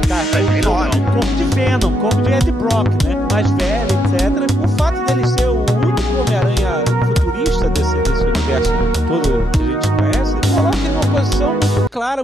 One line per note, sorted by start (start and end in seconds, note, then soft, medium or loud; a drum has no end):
0.03 0.16 G#1 loud
0.03 4.74 D#3 medium
0.03 4.74 G#3 medium
0.03 7.12 B3 medium
0.03 0.80 D#4 loud
0.03 4.74 F#4 medium
0.03 kick loud
0.03 closed hi-hat medium
0.03 crash medium
0.33 0.46 G#2 loud
0.33 closed hi-hat medium
0.48 0.61 G#2 loud
0.63 0.89 G#1 loud
0.63 closed hi-hat medium
0.92 1.05 G#2 loud
0.92 1.70 C#4 loud
0.92 closed hi-hat medium
1.07 1.20 G#2 medium
1.22 1.48 G#1 loud
1.22 snare loud
1.22 closed hi-hat medium
1.52 1.65 G#2 medium
1.52 closed hi-hat medium
1.67 1.80 G#2 loud
1.81 1.94 G#1 loud
1.81 2.88 B3 loud
1.81 closed hi-hat loud
2.11 2.24 G#2 medium
2.11 closed hi-hat medium
2.26 2.39 G#2 medium
2.41 2.54 G#1 loud
2.41 kick loud
2.41 closed hi-hat medium
2.71 2.84 G#2 loud
2.71 closed hi-hat medium
2.85 2.98 G#2 loud
3.00 3.26 G#1 loud
3.00 4.67 C#4 loud
3.00 kick loud
3.00 closed hi-hat loud
3.30 3.43 G#2 loud
3.30 closed hi-hat medium
3.45 3.58 G#2 medium
3.60 3.86 G#1 medium
3.60 snare loud
3.60 closed hi-hat medium
3.89 4.02 G#2 medium
3.89 closed hi-hat medium
4.04 4.17 G#2 loud
4.19 4.32 G#1 loud
4.19 closed hi-hat medium
4.49 4.62 G#2 medium
4.49 closed hi-hat medium
4.64 4.77 G#2 medium
4.78 4.92 B1 loud
4.78 7.14 C#3 medium
4.78 9.50 F#3 medium
4.78 11.87 F#4 medium
4.78 5.56 F#4 loud
4.78 kick loud
4.78 closed hi-hat medium
5.08 5.21 B2 loud
5.08 closed hi-hat medium
5.23 5.36 B2 loud
5.38 5.64 B1 loud
5.38 closed hi-hat loud
5.68 5.81 B2 loud
5.68 6.45 G#4 loud
5.68 closed hi-hat medium
5.82 5.95 B2 medium
5.97 6.23 B1 loud
5.97 snare loud
5.97 closed hi-hat medium
6.27 6.40 B2 medium
6.27 closed hi-hat medium
6.42 6.55 B2 loud
6.57 6.70 B1 loud
6.57 7.64 A#4 loud
6.57 closed hi-hat medium
6.86 6.99 B2 medium
6.86 closed hi-hat medium
7.01 7.14 B2 medium
7.16 7.29 D#2 loud
7.16 11.87 D#3 medium
7.16 9.51 A#3 medium
7.16 kick loud
7.16 closed hi-hat medium
7.46 7.59 D#1 loud
7.46 closed hi-hat medium
7.61 7.74 D#1 loud
7.75 8.02 D#2 loud
7.75 9.42 A#4 loud
7.75 closed hi-hat medium
8.05 8.18 D#1 loud
8.05 closed hi-hat medium
8.20 8.33 D#1 medium
8.35 8.61 D#2 loud
8.35 snare loud
8.35 closed hi-hat medium
8.65 8.78 D#1 medium
8.65 closed hi-hat medium
8.79 8.92 D#1 medium
8.94 9.07 D#2 loud
8.94 closed hi-hat medium
9.24 9.37 D#1 medium
9.24 closed hi-hat medium
9.39 9.52 D#1 medium
9.54 9.67 G#1 loud
9.54 11.87 G#3 medium
9.54 11.87 B3 medium
9.54 10.31 D#4 loud
9.54 kick loud
9.54 closed hi-hat medium
9.83 9.96 G#2 loud
9.83 closed hi-hat medium
9.98 10.11 G#2 loud
10.13 10.39 G#1 medium
10.13 closed hi-hat medium
10.43 10.56 G#2 medium
10.43 11.20 C#4 loud
10.43 open hi-hat medium
10.58 10.71 G#2 medium
10.73 10.99 G#1 loud
10.73 snare loud
10.73 closed hi-hat medium
11.02 11.15 G#2 loud
11.02 closed hi-hat medium
11.17 11.30 G#2 loud
11.32 11.45 G#1 loud
11.32 11.87 B3 loud
11.32 closed hi-hat medium
11.62 11.75 G#2 loud
11.62 open hi-hat medium
11.76 11.87 G#2 medium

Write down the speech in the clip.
Tá, É, o- o corpo de Venom, corpo de Ed Brock, né? Mais velho, etc. O fato dele ser o único Homem-Aranha futurista desse, desse universo todo que a gente conhece, coloca ele numa posição muito clara,